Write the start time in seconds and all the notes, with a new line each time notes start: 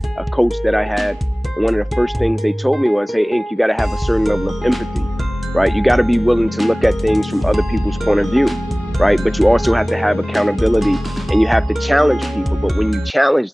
0.04 G#1 G#4, kick, closed hi-hat
0.27 G#1, kick
0.50 A#4, closed hi-hat
0.86 G#4
0.97 snare, clap, closed hi-hat
1.21 C2, kick, closed hi-hat
1.45 G#1 C5, kick, closed hi-hat
1.68 closed hi-hat
1.91 G#1 G#4, kick, closed hi-hat
2.15 G#2, kick, closed hi-hat
2.38 A#4, closed hi-hat
2.73 C5
2.85 G#4
3.09 A#4
3.32 G#4
3.78 F1 F2 F3 G#3 C4 G#4 C6, kick, closed hi-hat, crash
4.02 F1 C3, kick
4.26 F3 A#4 F6, closed hi-hat
4.49 G#3 D#6
4.61 G#4
4.72 C4, snare, clap, closed hi-hat
4.96 F1 F2, kick, closed hi-hat
5.19 F1 C3 C5 F6, kick, closed hi-hat
5.43 F3 G6, closed hi-hat
5.66 F1 F2 G#4, kick, closed hi-hat
5.90 F1 C3 F6, kick, closed hi-hat
6.13 F3 A#4, closed hi-hat
6.37 G#3
6.48 C5
6.60 C4 G#4, snare, clap, closed hi-hat
6.83 F1 F2 A#4 D#6, kick, closed hi-hat
6.91 closed hi-hat
6.99 closed hi-hat
7.07 C2 C3 G#4, closed hi-hat
7.15 closed hi-hat
7.23 closed hi-hat
7.30 F3, open hi-hat
7.42 F1, kick
7.54 F1 F2 A#3 G#4 C6, kick, closed hi-hat
7.77 F1 C3, kick
8.00 F3 A#4 F6, closed hi-hat
8.24 G#3 D#6
8.36 G#4
8.47 C4, snare, clap, closed hi-hat
8.71 G#1 F2, kick, closed hi-hat
8.94 F1 C3 C5 F6, kick, closed hi-hat
9.18 F3 G6, closed hi-hat
9.41 F1 F2 G#4, kick, closed hi-hat
9.65 F2 C3 F6, kick, closed hi-hat
9.88 F3 A#4, closed hi-hat
10.12 G#3
10.23 C5
10.35 C4 G#4, snare, clap, closed hi-hat
10.58 F1 F2 A#4 D#6, kick, closed hi-hat
10.66 closed hi-hat
10.74 closed hi-hat
10.81 C3 G#4 C#6, snare, closed hi-hat
10.94 snare
11.05 F3 C6, snare, open hi-hat
11.17 snare
11.29 C#2 C#3 F3 C#4 G#4 C#6, kick, closed hi-hat
11.52 C#2 F3, kick
11.75 G#3 A#4 F6, closed hi-hat
11.99 C#4 D#6
12.10 G#4
12.22 C#5, snare, clap, closed hi-hat
12.46 C#2 C#3, kick, closed hi-hat
12.69 C#2 F3 C#5 F6, kick, closed hi-hat
12.93 G#3 G6, closed hi-hat